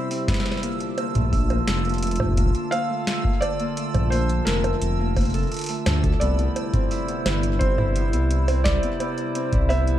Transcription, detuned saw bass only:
1.15 A#1
1.68 F1
3.94 A#1
4.47 F1
4.82 F1
5.86 D2
6.21 C2
7.26 G1
8.13 C2
9.53 C2

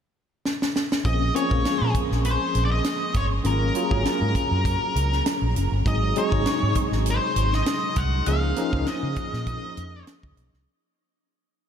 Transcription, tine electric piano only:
1.04 F3 A#3 C4 C#4 G#4
1.35 F3 A#3 C4 C#4 G#4
1.51 F3 G#3 A#3 C#4 G#4
3.44 F#3 A#3 C#4 F4 G#4
3.75 F#3 A#3 C#4 F4 G#4
3.90 F#3 A#3 C4 F4 G#4
3.96 C#4
5.86 F#3 G#3 C4 D#4 G#4
6.16 F#3 G#3 C4 D#4 G#4
6.32 C3 F#3 G#3 D#4 G#4
8.27 F3 A#3 C#4 D#4 G#4
8.57 F3 A#3 C#4 D#4 G#4
8.73 F3 A#3 C#4 D#4 G#4

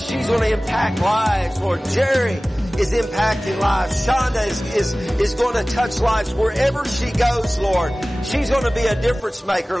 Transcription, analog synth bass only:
0.09 F#2
0.82 F#2
1.26 F#2
1.56 F#2
1.85 F#2
2.14 F#2
2.44 A#1
2.73 B1
3.17 B1
3.62 B1
3.91 B1
4.20 B1
4.50 B1
4.79 A#1
5.09 B1
5.53 B1
5.97 B1
6.26 B1
6.55 B1
6.85 B1
7.15 A#1
7.44 B1
7.73 B1
8.03 B1
8.32 B1
8.61 B1
8.91 B2

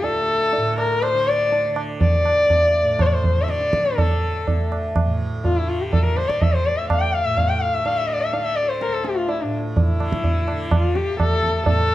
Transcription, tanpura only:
Already playing: A2 D3
0.01 D2
0.57 A2
1.14 D3
1.69 D3
2.25 D2
2.82 A2
3.37 D3
3.92 D3
4.49 D2
5.05 A2
5.60 D3
6.14 D3
6.69 D2
7.24 A2
7.78 D3
8.33 D3
8.88 D2
9.43 A2
9.97 D3
10.51 D3
11.04 D2
11.67 A2

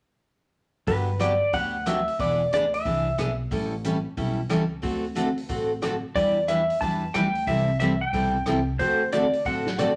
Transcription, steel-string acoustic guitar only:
0.87 D3 F#3 B3 D4 G4
1.19 D3 F#3 B3 D4 G4
1.53 D3 F#3 B3 D4 G4
1.86 D3 F#3 B3 D4 G4
2.19 E3 B3 D4 G#4
2.53 E3 B3 D4 G#4
2.85 E3 B3 D4 G#4
3.18 E3 B3 D4 G#4
3.51 E3 G3 C#4 E4 A4
3.84 E3 G3 C#4 E4 A4
4.17 E3 G3 C#4 E4 A4
4.49 E3 G3 C#4 E4 A4
4.82 D3 A3 C4 F#4 A4
5.15 D3 A3 C4 F#4 A4
5.49 D3 A3 C4 F#4 A4
5.82 D3 A3 C4 F#4 A4
6.15 E3 G3 D4 E4 B4
6.48 E3 G3 D4 E4 B4
6.81 E3 G3 D4 E4 B4
7.15 E3 G3 D4 E4 B4
7.48 C3 E3 G3 C4 E4 A4
7.80 C3 E3 G3 C4 E4 A4
8.13 C3 E3 G3 C4 E4 A4
8.47 C3 E3 G3 C4 E4 A4
8.79 D3 A3 C4 F#4 A4
9.12 D3 A3 C4 F#4 A4
9.45 D3 A3 C4 F#4 A4
9.79 D3 A3 C4 F#4 A4

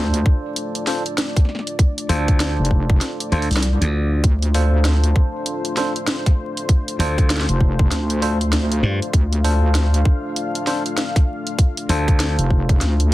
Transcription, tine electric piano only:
Already playing: D4 F4 A4 C5
0.87 D4 F4 A4 C5
2.09 D4 F4 A4 C5
3.32 D4 F4 A4 C5
4.55 D4 F4 A4 C5
5.77 D4 F4 A4 C5
7.00 D4 F4 A4 C5
8.22 D4 F4 A4 C5
9.45 D4 F4 A4 C5
10.67 D4 F4 A4 C5
11.90 D4 F4 A4 C5

